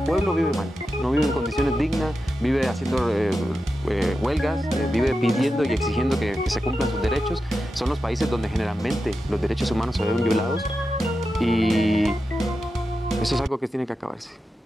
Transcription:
Already playing: C#2
0.06 D#4, ride
0.18 F2 G#4, kick, ride
0.53 snare, hi-hat pedal, ride
0.76 F2, ride
0.81 F4
0.87 C#2, kick, ride
0.93 G#4
1.17 A#4
1.22 snare, hi-hat pedal, ride
1.45 C#2, ride
1.52 G#4
1.57 A#1, kick, ride
1.92 snare, hi-hat pedal, ride
2.15 ride
2.27 C#2, kick, ride
2.62 F2, snare, hi-hat pedal, ride
2.85 snare, ride
2.97 F2, kick, ride
3.32 snare, hi-hat pedal, ride
3.55 ride
3.66 C#2, kick, ride
4.02 snare, hi-hat pedal, ride
4.24 ride
4.36 D#2 C#4, kick, ride
4.63 D#4
4.71 C4, snare, hi-hat pedal, ride
4.76 C#4
4.94 ride
4.99 D#4
5.06 A#2, kick, ride
5.12 F#4
5.29 snare, ride
5.34 C#4
5.42 hi-hat pedal
5.64 F2, ride
5.69 D#4
5.76 D#2 G#4, kick, ride
6.11 snare, hi-hat pedal, ride
6.34 D#2 F#4, ride
6.46 A#1, kick, ride
6.51 G#4
6.63 G#4
6.73 A#4
6.81 snare, hi-hat pedal, ride
7.04 A#1, kick, ride
7.08 G#4
7.15 A#1, kick, ride
7.51 snare, hi-hat pedal, ride
7.73 A#1, ride
7.85 C#2, kick, ride
8.20 snare, hi-hat pedal, ride
8.43 ride
8.55 F2, kick, ride
8.78 snare
8.89 B1, snare, hi-hat pedal, ride
9.12 ride
9.24 C#2, kick
9.60 snare, hi-hat pedal, ride
9.83 ride
9.95 F#2, kick, ride
9.99 A#4
10.18 A#4, ride
10.30 snare, hi-hat pedal, ride
10.57 C#5
10.65 C#2, kick, ride
10.70 C#5
10.99 E2, snare, hi-hat pedal, ride
11.05 A#4
11.22 A4, ride
11.35 F2, kick, ride
11.62 F4
11.70 D#4, snare, hi-hat pedal, ride
11.95 D#4
12.04 C2 F4, kick, ride
12.31 E4
12.40 F4, snare, hi-hat pedal, ride
12.62 C2, ride
12.75 A#1, kick, ride
13.11 snare, hi-hat pedal, ride
13.33 ride

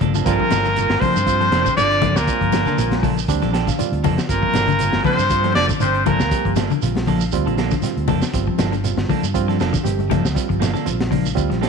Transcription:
0.01 G1 F3 A#3 D4 A4, kick, closed hi-hat, low conga, shekere
0.14 G3 A#3 C4 D4 F4 A4, closed hi-hat, low conga, shekere
0.25 G1 A#2 F3 G3 A#3 C4 D4 F4 A4 A#4, kick, closed hi-hat, high conga, shekere
0.40 F3, kick
0.51 G1 F3 A#3 D4 A4, snare, closed hi-hat, high conga, shekere
0.65 D3, snare, closed hi-hat, shekere
0.76 G3 C4 F4, closed hi-hat, high conga, shekere
0.90 G1, snare, high conga
1.00 C3 F3 A#3 C4 D4 A4 C5, kick, open hi-hat, low conga, shekere
1.15 G2, closed hi-hat, high conga, shekere
1.26 G3 C4 F4, kick, closed hi-hat, high conga, shekere
1.40 F3 A#3 D4 A4, closed hi-hat
1.51 F1 F3 A#3 D4 A4, snare, closed hi-hat, shekere
1.65 D3, kick, closed hi-hat, shekere
1.77 G1 D3 G3 C4 D4 F4 D5, closed hi-hat, high conga, shekere
1.91 closed hi-hat
2.01 F3 A#3 D4 A4, kick, snare, closed hi-hat, high conga, low conga, shekere
2.15 D2 A#2 A#3 A#4, snare, shekere
2.26 G3 C4 F4, kick, closed hi-hat, high conga, shekere
2.41 G1 F3, kick, closed hi-hat
2.52 F3 A#3 D4 A4, snare, closed hi-hat, high conga, shekere
2.66 D3 A#3 D4 A4, snare, closed hi-hat, low conga, shekere
2.77 A#1 G3 C4 F4, closed hi-hat, high conga, shekere
2.91 snare, closed hi-hat, high conga
3.03 F3 A#3 D4 A4, kick, open hi-hat, low conga, shekere
3.18 shekere
3.28 D2 G3 C4 D4, kick, closed hi-hat, high conga, shekere
3.42 A#1 F3 A#3 D4 A4, snare, closed hi-hat
3.52 F3 D4 A4 G5, muted clean electric guitar stroke, snare, closed hi-hat, shekere
3.67 D3 F5, kick, snare, closed hi-hat, shekere
3.79 G3 C4 F4 D5, closed hi-hat, high conga, shekere
3.92 D2, closed hi-hat
4.03 F1 F3 A#3 D4 A4, kick, open hi-hat, high conga, low conga, shekere
4.18 snare, closed hi-hat, shekere
4.28 G1 A#2 G3 A#3 C4 F4 A#4, kick, closed hi-hat, high conga, shekere
4.42 F3, kick
4.53 G1 F3 A#3 D4 A4, snare, closed hi-hat, high conga, shekere
4.67 D3, closed hi-hat, low conga, shekere
4.79 G3 C4 F4, closed hi-hat, high conga, shekere
4.93 G1, snare, high conga
5.04 C3 F3 A#3 C4 D4 A4 C5, kick, open hi-hat, low conga, shekere
5.17 G2, closed hi-hat, high conga, shekere
5.30 G3 C4 F4, kick, closed hi-hat, high conga, shekere
5.43 F3 A#3 D4 A4, snare, closed hi-hat
5.55 F1 D3 F3 A#3 D4 A4 D5, snare, closed hi-hat, shekere
5.69 D3, kick, snare, closed hi-hat, shekere
5.79 G1 C3 G3 C4 D4 C5, closed hi-hat, high conga, shekere
5.94 closed hi-hat
6.05 A#2 F3 A#3 D4 A4 A#4, kick, closed hi-hat, high conga, low conga, shekere
6.20 D2, snare, shekere
6.31 G3 C4 G4, kick, snare, closed hi-hat, high conga, shekere
6.45 G1 F3, kick, closed hi-hat
6.56 F3 A#3 D4 A4, snare, closed hi-hat, high conga, shekere
6.70 D3, closed hi-hat, low conga, shekere
6.82 A#1 G3 C4 F4, closed hi-hat, high conga, shekere
6.95 snare, closed hi-hat, high conga
7.06 F3 A#3 D4 A4, kick, open hi-hat, low conga, shekere
7.20 shekere
7.32 D2 G3 C4 F4, kick, closed hi-hat, shekere
7.46 A#1 D3 A#3 D4 A4, closed hi-hat
7.57 F3 A#3 D4 A4, snare, closed hi-hat, shekere
7.71 D3, kick, snare, closed hi-hat, shekere
7.82 G3 C4 F4, snare, closed hi-hat, high conga, shekere
7.97 D2, closed hi-hat
8.08 F1 F3 A#3 D4 A4, kick, open hi-hat, high conga, low conga, shekere
8.22 snare, closed hi-hat, shekere
8.32 G1 G3 C4 F4, kick, snare, closed hi-hat, high conga, shekere
8.47 F3, kick
8.58 G1 F3 A#3 D4 A4, snare, closed hi-hat, high conga, shekere
8.72 D3, snare, closed hi-hat, shekere
8.83 G3 C4 F4, closed hi-hat, high conga, shekere
8.97 G1, snare, high conga
9.09 F3 A#3 D4 A4, kick, open hi-hat, low conga, shekere
9.23 G2, closed hi-hat, shekere
9.34 G3 C4 F4, kick, closed hi-hat, shekere
9.48 F3 A#3 D4 A4, snare, closed hi-hat
9.60 F1 F3 A#3 D4 A4, snare, closed hi-hat, shekere
9.73 D3, kick, snare, closed hi-hat, shekere
9.84 G1 G3 C4 G4, closed hi-hat, high conga, shekere
9.99 closed hi-hat, high conga
10.10 F3 A#3 D4 A4, kick, snare, closed hi-hat, high conga, low conga, shekere
10.23 D2, snare, shekere
10.35 G3 C4 F4, kick, snare, closed hi-hat, high conga, shekere
10.49 G1 F3, kick, closed hi-hat
10.60 F3 A#3 D4 A4, snare, closed hi-hat, high conga, shekere
10.73 D3 A#3 D4 A4, snare, closed hi-hat, shekere
10.85 A#1 G3 C4 F4, closed hi-hat, high conga, shekere
11.00 snare, closed hi-hat, high conga
11.11 F3 A#3 D4, kick, open hi-hat, low conga, shekere
11.26 high conga, shekere
11.35 D2 G3 C4 F4, kick, closed hi-hat, high conga, shekere
11.50 A#1 F3, snare, closed hi-hat
11.61 F3 A#3 D4 A4 G5, snare, closed hi-hat, shekere

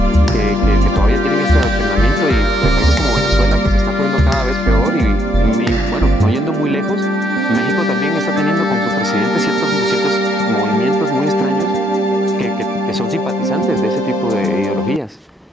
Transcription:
Already playing: G3 A#3 D4 F4 D5 F5
0.14 D2 G3, cabasa
0.28 finger snap, kick, frame drum, cabasa
0.48 cabasa
0.62 G1 C4
0.81 A#3, cabasa
0.94 G1 G3 G4, kick, cabasa
1.16 cabasa
1.49 D2, cabasa
1.63 G3, finger snap, kick, cabasa
1.83 cabasa
1.96 G1 G3 A4
2.16 G3, cabasa
2.30 A#4, kick, cabasa
2.50 cabasa
2.63 D1 C4, frame drum
2.83 D2 A#3, cabasa
2.97 G3, finger snap, kick, cabasa
3.16 frame drum, cabasa
3.31 G1
3.51 cabasa
3.65 G1 G3 F4, kick, cabasa
3.84 cabasa
3.99 G3
4.18 D2 G3, frame drum, cabasa
4.32 finger snap, kick, cabasa
4.52 cabasa
4.66 G1 C4
4.85 A#3, cabasa
5.00 G3, kick, cabasa
5.19 cabasa
5.33 F1
5.53 cabasa
5.67 F4, finger snap, kick, frame drum, cabasa
5.87 cabasa
6.01 G1 C4
6.19 G2 A3, cabasa
6.34 G3 D4 G4 D5, cabasa
6.54 cabasa
6.69 G3 G4
6.88 G3, cabasa
6.96 A5
7.02 cabasa
7.22 cabasa
7.36 C4
7.55 A#3, cabasa
7.70 G3 A#3 F5, cabasa
7.89 cabasa
8.23 cabasa
8.37 G3 A4, cabasa
8.56 cabasa
8.71 G3
8.90 G3, cabasa
9.04 A#4, cabasa
9.24 cabasa
9.38 C4
9.57 A#3, cabasa
9.72 G3, cabasa
9.92 cabasa
10.25 cabasa
10.39 G3, cabasa
10.59 cabasa
10.73 G3
10.93 G3, cabasa
11.07 cabasa
11.27 cabasa
11.40 C4
11.60 A#3, cabasa
11.74 G3, cabasa
11.94 cabasa
12.28 cabasa
12.41 G3, cabasa
12.61 cabasa
12.75 G3
12.95 G3, cabasa
13.01 C5
13.10 cabasa
13.29 cabasa
13.43 C4
13.62 A#3, cabasa
13.76 G3, cabasa
13.96 cabasa
14.30 cabasa
14.43 G3, cabasa
14.64 cabasa
14.78 G3

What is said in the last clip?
que, que- que todavía tienen este adoctrinamiento y hay países como Venezuela que se está poniendo cada vez peor y, y, bueno, no yendo muy lejos, México también está teniendo con su presidente ciertos, ciertos movimientos muy extraños que, que- que son simpatizantes de ese tipo de ideologías